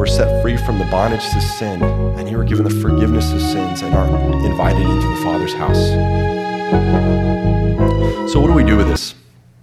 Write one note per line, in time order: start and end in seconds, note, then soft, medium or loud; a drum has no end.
0.00 0.38 C#5 loud
0.05 1.08 G#1 loud
0.05 0.95 G#3 medium
0.05 0.95 F#4 medium
0.05 2.48 G#4 medium
0.05 0.96 A#4 medium
0.05 0.96 C#5 medium
0.05 2.48 G#5 loud
1.12 muted fingered electric bass stroke soft
1.32 1.44 F#1 medium
1.81 2.11 G#1 medium
1.81 2.47 G#3 medium
1.81 2.47 F#4 medium
1.81 2.48 A#4 medium
1.81 2.48 C#5 loud
2.16 muted fingered electric bass stroke soft
2.37 2.49 A#1 medium
2.48 2.81 G#2 medium
2.48 2.53 D#4 medium
2.54 2.89 E4 medium
2.87 3.45 D#2 loud
2.87 3.53 D#3 medium
2.87 3.53 D#4 medium
2.87 3.61 D#4 medium
2.87 4.25 F#4 medium
2.87 3.54 F#4 medium
2.87 3.54 C#5 medium
2.87 4.25 F#5 loud
3.60 4.28 C#4 loud
3.92 4.50 C#2 medium
3.92 4.05 D#3 medium
3.92 4.05 D#4 medium
3.92 4.06 F#4 medium
3.92 4.06 C#5 medium
4.12 4.97 D#3 medium
4.12 4.97 D#4 medium
4.12 4.19 E4 medium
4.12 4.98 C#5 medium
4.21 5.01 F#4 medium
4.28 4.86 C#4 medium
4.28 5.65 A#4 medium
4.28 5.65 A#5 loud
4.63 5.09 A#1 medium
4.85 5.35 D#4 loud
5.34 5.70 F#4 medium
5.67 6.26 F#1 loud
5.67 6.33 F#3 medium
5.67 6.34 E4 medium
5.67 6.34 G#4 medium
5.67 7.75 G#4 loud
5.67 8.10 G#4 loud
5.67 6.34 A#4 medium
5.67 6.34 D#5 medium
5.67 7.75 G#5 loud
6.72 7.31 F#1 loud
6.72 6.85 F#3 medium
6.72 6.86 E4 medium
6.72 6.86 G#4 medium
6.72 6.86 A#4 medium
6.72 6.86 F#5 loud
6.93 7.77 F#3 medium
6.93 7.77 E4 medium
6.93 7.78 G#4 medium
6.93 7.78 A#4 medium
6.93 7.79 D#5 loud
7.44 7.73 G#1 loud
7.78 8.08 G#1 medium
7.78 8.37 G#3 medium
7.78 8.37 E4 medium
7.78 8.37 F#4 medium
7.78 8.48 B4 medium
7.78 8.38 B4 medium
7.78 8.38 C5 loud
7.78 8.48 B5 medium
8.15 8.47 E4 medium
8.34 8.46 B1 medium
8.48 8.96 C#2 loud
8.48 8.96 C#3 medium
8.48 8.96 E3 medium
8.48 8.96 B3 medium
8.48 8.96 D#4 medium
8.48 8.96 D#4 loud
8.48 8.96 F#4 medium
8.48 8.96 A#4 loud
8.48 8.96 D#5 medium
8.48 8.96 A#5 medium